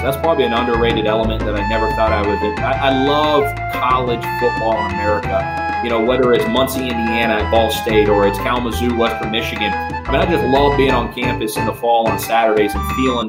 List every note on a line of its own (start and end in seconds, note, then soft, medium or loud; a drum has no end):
0.00 0.68 E2 medium
0.07 0.21 E4 medium
0.07 0.22 E5 medium
0.07 0.22 E6 medium
0.07 high conga medium
0.23 0.51 G#3 medium
0.23 0.51 G#4 medium
0.23 0.51 G#5 medium
0.23 1.21 G#5 medium
0.23 high bongo medium
0.23 high conga soft
0.23 high timbale medium
0.41 high bongo soft
0.41 high conga soft
0.57 0.71 B3 medium
0.57 0.71 B4 medium
0.57 0.72 B5 medium
0.57 high bongo medium
0.57 high conga medium
0.57 high timbale loud
0.57 low timbale medium
0.57 claves medium
0.73 1.20 B1 loud
0.73 1.01 G#4 medium
0.73 1.01 G#5 medium
0.73 1.01 G#6 medium
0.73 high bongo soft
0.73 high conga loud
0.73 high timbale medium
0.90 high bongo medium
0.90 high conga loud
0.90 high timbale loud
1.07 1.35 E4 medium
1.07 1.35 E5 medium
1.07 1.35 E6 medium
1.07 high bongo soft
1.07 claves medium
1.23 2.01 A1 loud
1.23 high bongo soft
1.23 low bongo medium
1.23 low conga medium
1.23 low timbale medium
1.40 1.54 C4 medium
1.40 1.54 C5 medium
1.40 1.55 C6 medium
1.40 low conga loud
1.40 low timbale loud
1.56 2.09 A5 loud
1.56 high bongo medium
1.56 high conga soft
1.56 high timbale medium
1.56 claves medium
1.73 2.02 E4 medium
1.73 2.02 E5 medium
1.73 2.02 E6 medium
1.73 high bongo soft
1.73 high conga soft
1.73 high timbale medium
1.90 high bongo medium
1.90 high conga loud
1.90 low timbale medium
2.06 2.53 E2 medium
2.06 2.35 G3 medium
2.06 2.35 G4 medium
2.06 2.35 G5 medium
2.06 2.24 C6 loud
2.06 high conga soft
2.06 high timbale medium
2.24 2.59 A5 loud
2.24 high bongo medium
2.24 high conga soft
2.24 low conga medium
2.24 high timbale medium
2.24 claves medium
2.40 2.68 C4 medium
2.40 2.68 C5 medium
2.40 2.69 C6 medium
2.40 high bongo soft
2.40 high conga soft
2.57 3.35 A1 medium
2.57 2.73 G5 loud
2.57 high bongo medium
2.57 low bongo medium
2.57 high conga medium
2.57 high timbale loud
2.57 low timbale medium
2.57 claves medium
2.73 2.88 F3 medium
2.73 2.88 F4 medium
2.73 2.88 F5 medium
2.73 3.42 G5 loud
2.73 high bongo soft
2.73 high conga medium
2.73 high timbale medium
2.91 3.05 F3 medium
2.91 3.05 F4 medium
2.91 3.05 F5 medium
2.91 high bongo medium
2.91 high conga soft
3.07 3.35 A3 medium
3.07 3.35 A4 medium
3.07 3.35 A5 medium
3.07 high bongo soft
3.07 high conga soft
3.07 high timbale medium
3.24 high bongo medium
3.24 high conga medium
3.24 high timbale medium
3.24 low timbale medium
3.24 claves medium
3.40 3.71 A1 medium
3.40 3.68 F4 medium
3.40 3.55 F5 medium
3.40 3.69 F5 medium
3.40 3.69 F6 medium
3.40 high conga soft
3.56 4.03 F5 medium
3.56 high bongo medium
3.56 high conga soft
3.56 high timbale medium
3.73 3.89 A1 medium
3.73 4.01 C4 medium
3.73 4.01 C5 medium
3.73 4.02 C6 medium
3.73 high conga soft
3.73 high timbale medium
3.73 claves medium
3.89 4.68 B1 medium
3.89 high bongo medium
3.89 low bongo medium
3.89 high conga medium
3.89 high timbale medium
3.89 low timbale medium
4.07 4.35 F3 medium
4.07 4.35 F4 medium
4.07 4.35 F5 medium
4.07 high bongo soft
4.07 high conga medium
4.23 4.70 A5 loud
4.23 high bongo medium
4.23 high timbale medium
4.23 claves medium
4.39 4.68 D4 medium
4.39 4.68 D5 medium
4.39 4.69 D6 medium
4.39 high bongo soft
4.39 high conga soft
4.39 high timbale medium
4.56 high bongo medium
4.56 high conga loud
4.56 low timbale medium
4.72 5.20 F2 medium
4.72 5.02 F3 medium
4.72 5.02 F4 medium
4.72 5.02 F5 medium
4.72 4.90 B5 loud
4.72 high conga soft
4.72 high timbale medium
4.89 5.22 A5 loud
4.89 high bongo medium
4.89 high conga soft
4.89 low conga medium
4.89 high timbale medium
4.89 claves medium
5.08 5.35 B3 medium
5.08 5.35 B4 medium
5.08 5.35 B5 medium
5.08 high bongo soft
5.08 high conga soft
5.08 low conga medium
5.23 6.01 E2 loud
5.23 5.43 G5 medium
5.23 high bongo medium
5.23 low bongo medium
5.23 high conga medium
5.23 high timbale medium
5.23 low timbale medium
5.23 claves medium
5.39 5.53 E3 medium
5.39 5.54 E4 medium
5.39 5.54 E5 medium
5.39 5.91 G#5 loud
5.39 high bongo soft
5.39 high conga medium
5.39 high timbale medium
5.57 5.71 E3 medium
5.57 5.71 E4 medium
5.57 5.71 E5 medium
5.57 high bongo medium
5.69 high bongo loud
5.69 high timbale medium
5.74 6.02 G#3 medium
5.74 6.01 G#4 medium
5.74 6.02 G#5 medium
5.74 high conga soft
5.90 6.07 F5 medium
5.90 high conga medium
5.90 high timbale medium
5.90 low timbale medium
5.90 claves medium
6.06 6.54 B1 medium
6.06 6.34 E4 medium
6.06 6.34 E5 medium
6.06 6.23 E5 medium
6.06 6.34 E6 medium
6.06 high conga soft
6.23 6.70 E5 medium
6.23 low bongo medium
6.23 high conga medium
6.23 high timbale medium
6.35 6.67 B3 medium
6.35 6.67 B4 medium
6.35 low bongo loud
6.39 6.67 B5 medium
6.39 high conga medium
6.39 high timbale loud
6.39 claves medium
6.46 low bongo loud
6.56 7.34 E2 medium
6.56 low bongo medium
6.56 low conga medium
6.56 high timbale medium
6.56 low timbale medium
6.73 7.01 E3 medium
6.73 7.01 E4 medium
6.73 7.01 E5 medium
6.73 low conga loud
6.79 low bongo medium
6.90 7.43 G#5 medium
6.90 high bongo medium
6.90 high conga soft
6.90 high timbale medium
6.90 claves medium
7.07 7.34 B3 medium
7.07 7.34 B4 medium
7.07 7.35 B5 medium
7.07 high bongo soft
7.07 high conga soft
7.07 high timbale medium
7.23 high bongo medium
7.23 high conga medium
7.23 low timbale medium
7.39 7.86 E2 medium
7.39 7.67 E3 medium
7.39 7.67 E4 medium
7.39 7.68 E5 medium
7.39 7.59 B5 medium
7.39 high conga soft
7.39 high timbale medium
7.55 7.91 G#5 medium
7.55 high bongo medium
7.55 high conga soft
7.55 low conga medium
7.55 high timbale medium
7.55 claves medium
7.73 8.01 G#3 medium
7.73 8.01 G#4 medium
7.73 8.02 G#5 medium
7.73 high bongo soft
7.73 high conga soft
7.73 low conga medium
7.89 8.67 A1 medium
7.89 8.07 G#5 medium
7.89 high bongo medium
7.89 low bongo medium
7.89 high conga medium
7.89 high timbale medium
7.89 low timbale medium
7.89 claves medium
8.06 8.20 G3 medium
8.06 8.20 G4 medium
8.06 8.21 G5 medium
8.06 8.45 A5 medium
8.06 high bongo soft
8.06 high conga medium
8.06 high timbale medium
8.23 8.37 G3 medium
8.23 8.37 G4 medium
8.23 8.38 G5 medium
8.23 high bongo medium
8.23 high conga soft
8.39 8.67 C4 medium
8.39 8.67 C5 medium
8.39 8.67 C6 medium
8.39 high bongo soft
8.39 high conga soft
8.39 high timbale medium
8.56 high bongo medium
8.56 high conga medium
8.56 high timbale medium
8.56 low timbale medium
8.56 claves medium
8.72 9.04 E2 medium
8.72 9.00 G4 medium
8.72 9.00 G5 medium
8.72 8.90 G5 medium
8.72 9.00 G6 medium
8.72 high conga soft
8.90 9.37 G5 medium
8.90 high bongo medium
8.90 high conga soft
8.90 high timbale medium
9.06 9.22 D2 medium
9.06 9.33 E4 medium
9.06 9.34 E5 medium
9.06 9.34 E6 medium
9.06 high conga soft
9.06 high timbale loud
9.06 claves medium
9.23 10.01 E2 medium
9.23 high bongo medium
9.23 low bongo medium
9.23 high conga medium
9.23 high timbale medium
9.23 low timbale medium
9.38 9.66 E3 medium
9.38 9.66 E4 medium
9.38 9.66 E5 medium
9.38 high bongo soft
9.38 high conga medium
9.56 9.88 G#5 loud
9.56 high bongo medium
9.56 high conga soft
9.56 high timbale medium
9.56 claves medium
9.71 10.00 B3 medium
9.71 10.00 B4 medium
9.71 10.00 B5 medium
9.71 high bongo soft
9.71 high conga soft
9.71 high timbale medium
9.89 9.98 A5 medium
9.89 high bongo medium
9.89 high conga medium
9.89 low timbale medium
10.05 10.53 B1 loud
10.05 10.34 E3 medium
10.05 10.34 E4 medium
10.05 10.34 E5 medium
10.05 10.14 B5 medium
10.05 high conga soft
10.05 high timbale medium
10.22 10.58 G#5 medium
10.22 high bongo medium
10.22 high conga soft
10.22 low conga medium
10.22 high timbale medium
10.22 claves medium
10.40 10.67 G#3 medium
10.40 10.68 G#4 medium
10.40 10.68 G#5 medium
10.40 high bongo soft
10.40 high conga soft
10.40 low conga medium
10.55 10.87 A1 loud
10.55 10.88 B5 loud
10.55 high bongo medium
10.55 low bongo medium
10.55 high conga medium
10.55 high timbale medium
10.55 low timbale medium
10.55 claves medium
10.72 10.87 G3 medium
10.72 10.87 G4 medium
10.72 10.87 G5 medium
10.72 high bongo soft
10.72 high conga medium
10.72 high timbale medium
10.88 11.02 A1 loud
10.88 11.01 G4 loud
10.88 11.01 A4 medium
10.88 11.01 C5 medium
10.88 11.00 A5 medium
10.88 low bongo loud
10.88 high conga loud
10.88 high timbale loud
10.88 claves loud
11.22 11.36 A1 medium
11.22 11.35 G4 medium
11.22 11.34 A4 medium
11.22 11.34 C5 loud
11.22 11.34 A5 medium
11.22 low bongo loud
11.22 high conga loud
11.22 high timbale medium
11.22 claves loud
11.56 11.69 A1 medium
11.56 11.67 G4 medium
11.56 11.68 A4 loud
11.56 11.68 C5 medium
11.56 11.67 A5 medium
11.56 low bongo loud
11.56 high conga medium
11.56 high timbale loud
11.56 claves loud
12.06 12.19 A1 medium
12.06 12.18 G4 loud
12.06 12.18 A4 loud
12.06 12.18 C5 medium
12.06 12.18 A5 medium
12.06 low bongo loud
12.06 high conga loud
12.06 high timbale loud
12.06 claves loud
12.23 12.55 G5 medium
12.23 high bongo medium
12.23 high conga soft
12.23 high timbale medium
12.23 claves medium
12.40 12.68 D4 medium
12.40 12.68 D5 medium
12.40 12.69 D6 medium
12.40 high bongo soft
12.40 high conga soft
12.57 12.77 G5 medium
12.57 high bongo medium
12.57 high conga loud
12.57 high timbale medium
12.57 low timbale medium
12.73 13.20 D2 medium
12.73 13.02 G3 medium
12.73 13.02 G4 medium
12.73 13.02 G5 medium
12.73 13.23 D6 medium
12.73 high bongo soft
12.73 high conga soft
12.89 high bongo medium
12.89 high conga soft
12.89 low conga medium
12.89 high timbale medium
12.89 claves medium
13.06 13.23 C4 medium
13.06 13.23 C5 medium
13.06 13.23 C6 medium
13.06 high bongo soft
13.06 high conga soft
13.06 high timbale medium